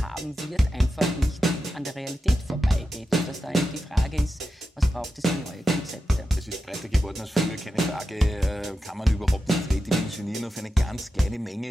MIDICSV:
0, 0, Header, 1, 2, 480
1, 0, Start_track
1, 0, Tempo, 423729
1, 673, Time_signature, 5, 2, 24, 8
1, 12862, End_track
2, 0, Start_track
2, 0, Title_t, "Drums"
2, 190, Note_on_c, 9, 42, 79
2, 303, Note_off_c, 9, 42, 0
2, 431, Note_on_c, 9, 38, 31
2, 431, Note_on_c, 9, 42, 54
2, 545, Note_off_c, 9, 38, 0
2, 545, Note_off_c, 9, 42, 0
2, 666, Note_on_c, 9, 42, 70
2, 669, Note_on_c, 9, 36, 101
2, 779, Note_off_c, 9, 42, 0
2, 782, Note_off_c, 9, 36, 0
2, 910, Note_on_c, 9, 36, 86
2, 910, Note_on_c, 9, 42, 72
2, 1023, Note_off_c, 9, 36, 0
2, 1023, Note_off_c, 9, 42, 0
2, 1146, Note_on_c, 9, 38, 118
2, 1146, Note_on_c, 9, 42, 86
2, 1259, Note_off_c, 9, 38, 0
2, 1259, Note_off_c, 9, 42, 0
2, 1384, Note_on_c, 9, 42, 60
2, 1386, Note_on_c, 9, 36, 77
2, 1497, Note_off_c, 9, 42, 0
2, 1499, Note_off_c, 9, 36, 0
2, 1621, Note_on_c, 9, 38, 118
2, 1621, Note_on_c, 9, 42, 85
2, 1734, Note_off_c, 9, 38, 0
2, 1734, Note_off_c, 9, 42, 0
2, 1864, Note_on_c, 9, 38, 33
2, 1864, Note_on_c, 9, 42, 59
2, 1977, Note_off_c, 9, 38, 0
2, 1977, Note_off_c, 9, 42, 0
2, 2097, Note_on_c, 9, 42, 79
2, 2210, Note_off_c, 9, 42, 0
2, 2344, Note_on_c, 9, 42, 71
2, 2457, Note_off_c, 9, 42, 0
2, 2586, Note_on_c, 9, 36, 104
2, 2589, Note_on_c, 9, 42, 89
2, 2700, Note_off_c, 9, 36, 0
2, 2703, Note_off_c, 9, 42, 0
2, 2831, Note_on_c, 9, 48, 56
2, 2944, Note_off_c, 9, 48, 0
2, 2986, Note_on_c, 9, 36, 75
2, 3067, Note_off_c, 9, 36, 0
2, 3067, Note_on_c, 9, 36, 83
2, 3070, Note_on_c, 9, 42, 75
2, 3180, Note_off_c, 9, 36, 0
2, 3183, Note_off_c, 9, 42, 0
2, 3306, Note_on_c, 9, 42, 59
2, 3419, Note_off_c, 9, 42, 0
2, 3541, Note_on_c, 9, 38, 98
2, 3541, Note_on_c, 9, 42, 78
2, 3654, Note_off_c, 9, 38, 0
2, 3654, Note_off_c, 9, 42, 0
2, 3784, Note_on_c, 9, 42, 52
2, 3898, Note_off_c, 9, 42, 0
2, 4020, Note_on_c, 9, 38, 99
2, 4020, Note_on_c, 9, 42, 78
2, 4133, Note_off_c, 9, 38, 0
2, 4133, Note_off_c, 9, 42, 0
2, 4261, Note_on_c, 9, 42, 53
2, 4375, Note_off_c, 9, 42, 0
2, 4500, Note_on_c, 9, 38, 29
2, 4500, Note_on_c, 9, 42, 59
2, 4502, Note_on_c, 9, 36, 86
2, 4614, Note_off_c, 9, 38, 0
2, 4614, Note_off_c, 9, 42, 0
2, 4615, Note_off_c, 9, 36, 0
2, 4732, Note_on_c, 9, 42, 56
2, 4740, Note_on_c, 9, 36, 72
2, 4845, Note_off_c, 9, 42, 0
2, 4853, Note_off_c, 9, 36, 0
2, 4986, Note_on_c, 9, 42, 71
2, 5099, Note_off_c, 9, 42, 0
2, 5223, Note_on_c, 9, 42, 46
2, 5337, Note_off_c, 9, 42, 0
2, 5466, Note_on_c, 9, 36, 91
2, 5466, Note_on_c, 9, 42, 65
2, 5579, Note_off_c, 9, 36, 0
2, 5579, Note_off_c, 9, 42, 0
2, 5709, Note_on_c, 9, 42, 61
2, 5822, Note_off_c, 9, 42, 0
2, 5942, Note_on_c, 9, 38, 100
2, 5942, Note_on_c, 9, 42, 79
2, 6055, Note_off_c, 9, 38, 0
2, 6055, Note_off_c, 9, 42, 0
2, 6184, Note_on_c, 9, 42, 54
2, 6297, Note_off_c, 9, 42, 0
2, 6427, Note_on_c, 9, 38, 99
2, 6427, Note_on_c, 9, 42, 76
2, 6540, Note_off_c, 9, 38, 0
2, 6540, Note_off_c, 9, 42, 0
2, 6671, Note_on_c, 9, 42, 61
2, 6784, Note_off_c, 9, 42, 0
2, 6908, Note_on_c, 9, 36, 80
2, 6913, Note_on_c, 9, 42, 73
2, 7021, Note_off_c, 9, 36, 0
2, 7026, Note_off_c, 9, 42, 0
2, 7147, Note_on_c, 9, 36, 67
2, 7148, Note_on_c, 9, 42, 64
2, 7260, Note_off_c, 9, 36, 0
2, 7261, Note_off_c, 9, 42, 0
2, 7380, Note_on_c, 9, 42, 76
2, 7493, Note_off_c, 9, 42, 0
2, 7631, Note_on_c, 9, 38, 31
2, 7631, Note_on_c, 9, 42, 54
2, 7744, Note_off_c, 9, 38, 0
2, 7744, Note_off_c, 9, 42, 0
2, 7866, Note_on_c, 9, 36, 88
2, 7867, Note_on_c, 9, 42, 78
2, 7980, Note_off_c, 9, 36, 0
2, 7980, Note_off_c, 9, 42, 0
2, 8104, Note_on_c, 9, 42, 60
2, 8217, Note_off_c, 9, 42, 0
2, 8343, Note_on_c, 9, 38, 98
2, 8343, Note_on_c, 9, 42, 78
2, 8456, Note_off_c, 9, 38, 0
2, 8456, Note_off_c, 9, 42, 0
2, 8582, Note_on_c, 9, 42, 51
2, 8695, Note_off_c, 9, 42, 0
2, 8817, Note_on_c, 9, 38, 97
2, 8817, Note_on_c, 9, 42, 72
2, 8931, Note_off_c, 9, 38, 0
2, 8931, Note_off_c, 9, 42, 0
2, 9061, Note_on_c, 9, 42, 51
2, 9174, Note_off_c, 9, 42, 0
2, 9299, Note_on_c, 9, 42, 63
2, 9305, Note_on_c, 9, 36, 102
2, 9412, Note_off_c, 9, 42, 0
2, 9418, Note_off_c, 9, 36, 0
2, 9540, Note_on_c, 9, 42, 54
2, 9547, Note_on_c, 9, 36, 68
2, 9653, Note_off_c, 9, 42, 0
2, 9660, Note_off_c, 9, 36, 0
2, 9783, Note_on_c, 9, 42, 70
2, 9896, Note_off_c, 9, 42, 0
2, 10024, Note_on_c, 9, 42, 47
2, 10138, Note_off_c, 9, 42, 0
2, 10270, Note_on_c, 9, 36, 104
2, 10271, Note_on_c, 9, 42, 65
2, 10384, Note_off_c, 9, 36, 0
2, 10384, Note_off_c, 9, 42, 0
2, 10513, Note_on_c, 9, 36, 81
2, 10514, Note_on_c, 9, 42, 61
2, 10626, Note_off_c, 9, 36, 0
2, 10627, Note_off_c, 9, 42, 0
2, 10756, Note_on_c, 9, 38, 111
2, 10756, Note_on_c, 9, 42, 84
2, 10869, Note_off_c, 9, 38, 0
2, 10869, Note_off_c, 9, 42, 0
2, 10992, Note_on_c, 9, 42, 62
2, 10993, Note_on_c, 9, 36, 72
2, 11106, Note_off_c, 9, 42, 0
2, 11107, Note_off_c, 9, 36, 0
2, 11230, Note_on_c, 9, 38, 101
2, 11230, Note_on_c, 9, 42, 80
2, 11343, Note_off_c, 9, 38, 0
2, 11343, Note_off_c, 9, 42, 0
2, 11473, Note_on_c, 9, 42, 51
2, 11586, Note_off_c, 9, 42, 0
2, 11719, Note_on_c, 9, 42, 70
2, 11832, Note_off_c, 9, 42, 0
2, 11962, Note_on_c, 9, 42, 59
2, 12076, Note_off_c, 9, 42, 0
2, 12198, Note_on_c, 9, 36, 95
2, 12198, Note_on_c, 9, 42, 77
2, 12311, Note_off_c, 9, 36, 0
2, 12311, Note_off_c, 9, 42, 0
2, 12438, Note_on_c, 9, 42, 55
2, 12552, Note_off_c, 9, 42, 0
2, 12678, Note_on_c, 9, 36, 80
2, 12679, Note_on_c, 9, 42, 73
2, 12792, Note_off_c, 9, 36, 0
2, 12792, Note_off_c, 9, 42, 0
2, 12862, End_track
0, 0, End_of_file